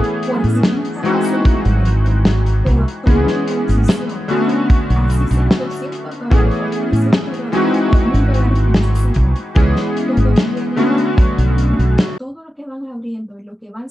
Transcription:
Already playing: electric grand piano E3 A3 B3 C#4 G#4
0.04 closed hi-hat
0.23 closed hi-hat
0.44 fretless electric bass A2, closed hi-hat
0.63 snare, closed hi-hat
0.85 closed hi-hat
1.03 electric grand piano E3 G#3 C4 D#4 F#4, closed hi-hat
1.25 closed hi-hat
1.45 muted fretless electric bass stroke, kick, closed hi-hat
1.65 fretless electric bass G#1, closed hi-hat
1.85 closed hi-hat
2.06 closed hi-hat
2.25 snare, closed hi-hat
2.46 closed hi-hat
2.67 fretless electric bass C2, kick, closed hi-hat
2.88 closed hi-hat
3.06 fretless electric bass C#2, electric grand piano E3 G#3 B3 C#4 G#4, kick, closed hi-hat
3.27 snare, closed hi-hat
3.48 closed hi-hat
3.69 fretless electric bass G#1, closed hi-hat
3.88 snare, closed hi-hat
4.09 closed hi-hat
4.28 electric grand piano D3 A3 B3 C#4 F#4, closed hi-hat
4.49 closed hi-hat
4.70 kick, closed hi-hat
4.90 fretless electric bass B1, closed hi-hat
5.10 closed hi-hat
5.30 fretless electric bass B1, closed hi-hat
5.51 snare, closed hi-hat
5.71 closed hi-hat
5.92 closed hi-hat
6.11 closed hi-hat
6.30 fretless electric bass A1, electric grand piano E3 A3 B3 C#4 G#4, kick, closed hi-hat
6.51 closed hi-hat
6.72 closed hi-hat
6.92 fretless electric bass A2, closed hi-hat
7.13 snare, closed hi-hat
7.34 closed hi-hat
7.52 electric grand piano E3 G#3 C4 D#4 F#4, closed hi-hat
7.74 closed hi-hat
7.93 muted fretless electric bass stroke, kick, closed hi-hat
8.14 fretless electric bass G#1, closed hi-hat
8.34 closed hi-hat
8.55 closed hi-hat
8.74 snare, closed hi-hat
8.95 closed hi-hat
9.14 fretless electric bass C2, kick, closed hi-hat
9.36 closed hi-hat
9.55 fretless electric bass C#2, electric grand piano E3 G#3 B3 C#4 G#4, kick, closed hi-hat
9.76 snare, closed hi-hat
9.97 closed hi-hat
10.17 fretless electric bass G#1, closed hi-hat
10.36 snare, closed hi-hat
10.57 closed hi-hat
10.76 electric grand piano D3 A3 B3 C#4 F#4, closed hi-hat
10.98 closed hi-hat
11.18 kick, closed hi-hat
11.38 fretless electric bass B1, closed hi-hat
11.58 closed hi-hat
11.79 fretless electric bass B1, closed hi-hat
11.98 snare, closed hi-hat

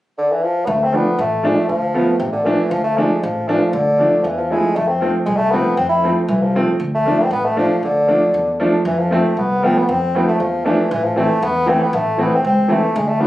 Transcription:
0.19 bassoon D3
0.31 bassoon E3
0.44 bassoon F3
0.65 upright bass D2, bassoon B3
0.69 bassoon A3
0.83 bassoon C4
0.92 upright piano F3 A3 D4, bassoon B3
1.19 upright bass A1, bassoon A3
1.43 upright piano F3 A3 D4, bassoon G#3
1.56 bassoon A3
1.69 upright bass D2, bassoon F3
1.94 upright piano F3 A3 B3
2.19 upright bass A1, bassoon C3
2.32 bassoon D3
2.45 bassoon E3, upright piano F3 A3 D4
2.71 upright bass D2, bassoon F3
2.84 bassoon A3
2.97 upright piano F3 A3 D4, bassoon G#3
3.22 upright bass A1, bassoon F3
3.48 bassoon E3, upright piano F3 A3 D4
3.60 bassoon F3
3.73 upright bass D2, bassoon D3
3.98 upright piano F3 A3 D4
4.22 upright bass E2, bassoon E3 F3
4.37 bassoon F3
4.50 upright piano F3 A3 E4, bassoon G#3
4.76 upright bass F2, bassoon A3
4.88 bassoon C4
5.01 upright piano F3 A3 C4
5.26 upright bass C2, bassoon G#3
5.37 bassoon A3
5.51 upright piano F3 A3 C4, bassoon B3
5.77 upright bass F2, bassoon C4
5.89 bassoon E4
6.04 upright piano F3 A3 C4
6.28 upright bass C2, bassoon E3
6.43 bassoon F3
6.55 upright piano F3 A3 C4
6.80 upright bass D2
6.95 bassoon A3
7.06 upright piano F3 A3 D4
7.19 bassoon C4
7.31 upright bass A1, bassoon B3
7.45 bassoon A3
7.56 upright piano F3 A3 D4, bassoon F3
7.83 upright bass D2, bassoon D3
8.08 upright piano F3 A3 D4
8.34 upright bass E2
8.60 upright piano F3 A3 D4
8.85 upright bass F2, bassoon E3
8.99 bassoon F3
9.11 upright piano F3 A3 C4, bassoon A3
9.37 upright bass C2, bassoon B3
9.63 upright piano F3 A3 B3, bassoon C4
9.78 bassoon B3
9.89 upright bass F2, bassoon C4
10.15 upright piano F3 A3 C4, bassoon B3
10.28 bassoon A3
10.40 upright bass E2, bassoon F3
10.65 bassoon E3, upright piano F3 A3 D4
10.91 upright bass A1, bassoon E3
11.04 bassoon F3
11.16 upright piano E3 A3 C4, bassoon A3
11.42 upright bass E2, bassoon B3
11.66 upright piano E3 A3 C4, bassoon C4
11.82 bassoon B3
11.93 upright bass A1, bassoon A3
12.17 upright piano E3 A3 C4, bassoon B3
12.35 bassoon C4
12.44 upright bass C#2, bassoon C4
12.68 upright piano E3 A3 C4, bassoon A3
12.96 upright bass D2, bassoon G#3
13.08 bassoon A3
13.19 upright piano F3 A3 D4, bassoon B3

